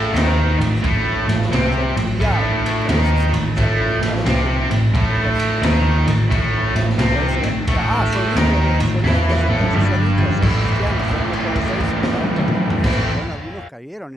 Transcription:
0.00 0.11 A1 loud
0.00 0.13 A2 medium
0.00 0.14 A3 loud
0.13 0.55 D#2 loud
0.13 0.57 D#3 loud
0.13 0.57 D#4 loud
0.13 ride loud
0.18 snare loud
0.59 0.81 A1 medium
0.59 0.78 A2 medium
0.59 ride medium
0.83 1.25 A1 medium
0.83 1.26 A2 medium
0.83 1.26 A3 loud
0.83 kick loud
0.83 ride medium
1.28 1.50 A1 medium
1.28 1.47 A2 medium
1.28 snare soft
1.28 ride medium
1.42 snare soft
1.52 1.93 C2 medium
1.52 1.94 C3 medium
1.52 1.94 C4 loud
1.52 snare loud
1.52 ride loud
1.96 2.18 A1 medium
1.96 2.15 A2 medium
1.96 ride medium
2.20 2.85 A1 medium
2.20 2.88 A2 loud
2.20 2.88 A3 loud
2.20 kick loud
2.20 ride loud
2.66 ride medium
2.89 3.30 D#2 loud
2.89 3.31 D#3 loud
2.89 3.32 D#4 loud
2.89 snare loud
2.89 ride loud
3.33 3.55 A1 medium
3.33 3.52 A2 medium
3.33 ride medium
3.57 3.99 A1 loud
3.57 4.00 A2 loud
3.57 4.00 A3 loud
3.57 kick medium
3.57 ride loud
4.02 4.24 A1 loud
4.02 4.21 A2 medium
4.02 snare soft
4.02 ride medium
4.16 snare soft
4.26 4.67 C2 medium
4.26 4.68 C3 loud
4.26 4.68 C4 medium
4.26 snare loud
4.26 ride loud
4.70 4.92 A1 medium
4.70 4.89 A2 medium
4.70 ride medium
4.94 5.59 A1 medium
4.94 5.61 A2 medium
4.94 5.62 A3 loud
4.94 kick loud
4.94 ride loud
5.39 ride medium
5.62 6.03 D#2 loud
5.62 6.05 D#3 loud
5.62 6.05 D#4 loud
5.62 snare loud
5.62 ride loud
6.07 6.29 A1 medium
6.07 6.26 A2 medium
6.07 ride medium
6.30 6.73 A1 loud
6.30 6.73 A2 medium
6.30 6.74 A3 loud
6.30 kick loud
6.30 ride loud
6.75 6.97 A1 medium
6.75 6.94 A2 medium
6.75 snare soft
6.75 ride medium
6.90 snare soft
6.98 7.40 C2 loud
6.98 7.41 C3 medium
6.98 7.42 C4 loud
6.98 snare loud
6.98 ride loud
7.43 7.66 A1 medium
7.43 7.63 A2 medium
7.43 ride medium
7.67 8.33 A1 medium
7.67 8.36 A2 medium
7.67 8.36 A3 loud
7.67 kick loud
7.67 ride loud
8.12 ride medium
8.35 8.77 D#2 loud
8.35 8.79 D#3 loud
8.35 8.79 D#4 loud
8.35 snare loud
8.35 ride loud
8.80 9.03 A1 medium
8.80 9.00 A2 medium
8.80 ride medium
9.03 9.45 E2 medium
9.03 9.47 E3 loud
9.03 9.47 E4 loud
9.03 snare medium
9.28 snare medium
9.48 9.71 A1 loud
9.48 9.72 A2 medium
9.48 9.73 A3 loud
9.61 high tom medium
9.72 10.37 G1 medium
9.72 10.41 G2 medium
9.72 10.42 G3 medium
9.72 mid tom medium
10.18 floor tom loud
10.31 floor tom medium
10.41 12.69 A1 loud
10.41 12.83 A2 loud
10.41 12.84 E3 loud
10.41 12.85 A3 medium
10.41 12.86 C4 medium
10.41 12.86 E4 loud
10.41 kick loud
10.41 crash loud
10.87 kick medium
10.87 crash soft
10.99 crash soft
11.11 kick medium
11.11 crash medium
11.33 crash medium
11.55 kick medium
11.55 crash medium
11.68 crash medium
11.80 kick medium
11.80 crash soft
12.03 snare loud
12.24 high tom medium
12.36 mid tom loud
12.48 mid tom loud
12.70 floor tom loud
12.83 13.08 A1 loud
12.83 13.09 A2 loud
12.83 13.10 E3 loud
12.83 13.10 A3 loud
12.83 13.10 C4 loud
12.83 13.11 E4 loud
12.83 kick loud
12.83 snare loud
12.83 crash loud

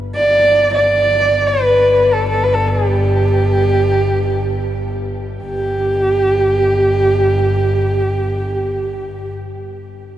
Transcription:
0.00 0.21 G1 medium
0.15 0.69 D5 loud
0.22 5.46 G1 medium
0.74 1.49 D5 medium
1.47 2.14 B4 medium
2.13 2.29 A4 medium
2.29 2.45 A4 medium
2.43 2.55 B4 medium
2.54 2.69 A4 medium
2.68 2.86 G#4 medium
2.86 4.94 G4 medium
5.45 9.36 G1 medium
5.45 9.33 G4 medium

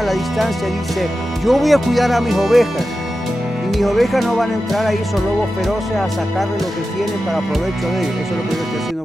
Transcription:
0.00 0.61 E2 medium
0.00 3.74 E2 medium
0.00 0.39 E3 medium
0.00 0.40 B3 soft
0.00 0.87 B3 medium
0.00 0.88 E4 medium
0.00 3.70 G4 medium
0.00 3.70 B4 medium
0.00 3.70 E5 medium
0.00 1.80 B5 medium
0.18 snare soft
0.41 0.88 E3 medium
0.41 1.82 G3 medium
0.41 closed hi-hat medium
0.65 3.23 E2 medium
0.88 1.35 E3 soft
0.88 1.79 B3 medium
0.88 3.74 E4 medium
0.88 snare medium
0.88 closed hi-hat medium
1.36 1.83 E3 soft
1.36 2.31 B3 medium
1.36 kick medium
1.36 closed hi-hat medium
1.82 2.31 E3 soft
1.82 2.78 G3 medium
1.82 2.31 B3 loud
1.82 3.72 A5 medium
1.82 closed hi-hat medium
2.29 2.78 E3 medium
2.29 3.26 B3 medium
2.29 2.79 D4 medium
2.29 closed hi-hat medium
2.54 closed hi-hat soft
2.78 3.26 E3 medium
2.78 3.84 G3 medium
2.78 3.28 B3 medium
2.78 snare medium
2.78 closed hi-hat medium
3.26 3.71 B2 medium
3.26 3.73 E3 medium
3.26 3.74 A3 medium
3.26 4.22 B3 medium
3.26 closed hi-hat medium
3.74 7.54 A2 medium
3.74 4.42 A2 loud
3.74 4.66 G3 medium
3.74 4.68 A3 medium
3.74 4.68 E4 medium
3.74 7.52 A4 medium
3.74 7.51 B4 medium
3.74 7.52 E5 medium
3.74 8.91 B5 medium
3.74 kick loud
3.74 closed hi-hat medium
3.99 snare soft
4.22 5.64 B3 medium
4.22 5.17 E4 medium
4.22 closed hi-hat medium
4.46 7.03 G2 medium
4.69 5.64 A3 medium
4.69 7.55 E4 medium
4.69 snare loud
4.69 closed hi-hat medium
5.17 6.11 C4 medium
5.17 6.11 E4 soft
5.17 kick medium
5.17 closed hi-hat medium
5.64 6.58 A3 medium
5.64 6.59 B3 medium
5.64 kick medium
5.64 closed hi-hat medium
6.12 7.06 C4 medium
6.12 7.06 E4 medium
6.12 closed hi-hat medium
6.59 7.52 A3 medium
6.59 8.02 B3 medium
6.59 snare loud
6.59 closed hi-hat medium
6.84 closed hi-hat soft
7.07 7.58 G3 medium
7.07 7.65 C4 medium
7.07 7.54 E4 soft
7.07 closed hi-hat medium
7.54 8.91 B2 medium
7.54 8.22 B2 loud
7.54 8.52 F#3 loud
7.54 8.49 B3 medium
7.54 8.49 F#4 medium
7.54 8.91 A4 medium
7.54 8.91 D#5 medium
7.54 8.91 F#5 medium
7.54 kick loud
7.54 closed hi-hat medium
7.80 snare soft
8.02 8.91 A3 medium
8.02 8.91 F#4 medium
8.02 closed hi-hat medium
8.27 8.91 A2 medium
8.50 8.91 B3 soft
8.50 8.91 B3 loud
8.50 8.91 F#4 medium
8.50 snare loud
8.50 closed hi-hat medium

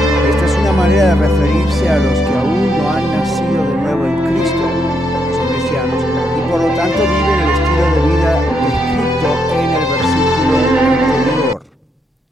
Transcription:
0.00 0.65 D2 medium
0.00 2.28 D2 soft
0.00 0.71 A2 soft
0.00 0.33 A3 soft
0.00 0.65 D4 medium
0.00 0.16 C5 medium
0.00 0.16 C5 soft
0.16 0.42 B4 soft
0.16 0.44 C5 soft
0.33 0.61 A3 soft
0.42 0.68 A4 soft
0.50 0.68 C5 soft
0.68 2.22 D2 soft
0.68 1.47 G3 medium
0.68 1.20 B4 medium
0.85 1.13 G3 soft
1.03 1.31 D3 soft
1.20 1.48 G3 soft
1.20 1.46 B4 soft
1.37 1.65 B4 soft
1.45 1.73 A3 medium
1.45 1.73 C5 soft
1.54 1.83 G3 soft
1.71 2.25 B3 medium
1.71 2.00 B4 soft
1.71 2.26 D5 soft
1.90 2.18 G3 soft
2.08 2.26 B4 soft
2.25 3.85 E1 soft
2.25 3.81 E2 soft
2.25 2.80 B3 medium
2.25 3.65 G4 medium
2.43 2.72 G3 soft
2.61 2.89 E3 soft
2.78 3.07 G3 soft
2.78 3.31 C4 soft
2.96 3.25 C5 soft
3.14 3.42 G3 soft
3.32 3.85 C4 medium
3.32 3.60 C5 soft
3.49 3.78 G3 soft
3.67 3.85 C5 soft
3.84 5.42 F1 soft
3.84 5.36 F2 soft
3.84 4.90 E4 medium
4.11 4.53 C3 soft
4.37 4.78 F3 soft
4.37 4.61 C5 soft
4.63 5.40 A4 soft
4.63 5.04 C5 soft
4.89 5.39 D4 medium
4.89 5.14 D5 soft
5.14 5.40 C5 soft
5.39 6.97 E1 soft
5.39 6.91 E2 soft
5.39 6.18 C4 medium
5.39 5.66 C5 medium
5.66 6.07 C3 soft
5.66 5.92 B4 soft
5.92 6.33 G4 soft
5.92 6.43 A4 soft
6.17 6.45 B3 medium
6.17 6.59 C5 soft
6.43 6.93 E4 medium
6.43 6.69 G4 soft
6.43 6.69 D5 soft
6.69 6.95 C5 medium
6.69 6.95 C5 soft
6.94 8.44 D2 soft
6.94 8.50 D2 soft
6.94 7.94 F4 medium
6.94 7.20 D5 medium
7.20 7.61 D3 soft
7.20 7.46 G4 medium
7.45 7.86 G4 soft
7.45 7.72 B4 soft
7.71 8.48 A4 soft
7.71 8.12 B4 soft
7.96 8.49 D4 medium
7.96 8.22 C5 soft
8.22 8.48 B4 soft
8.47 10.02 E1 medium
8.47 9.96 E2 medium
8.47 8.73 C4 medium
8.47 8.99 G4 medium
8.73 9.14 B2 soft
8.73 9.23 B3 medium
8.99 9.40 G4 medium
8.99 9.24 B4 medium
9.24 9.50 A4 medium
9.24 9.65 C5 soft
9.49 9.75 G4 medium
9.49 9.75 D5 soft
9.75 10.01 C5 medium
9.75 10.01 C5 soft
10.00 11.53 F1 medium
10.00 11.51 F2 medium
10.00 11.53 C4 loud
10.00 10.49 A4 medium
10.26 10.67 C3 medium
10.50 10.92 E4 medium
10.50 10.76 A4 medium
10.77 11.03 G4 medium
10.77 11.18 C5 medium
11.02 11.29 A4 medium
11.02 11.29 D5 soft
11.28 11.53 B4 medium
11.28 11.53 C5 medium

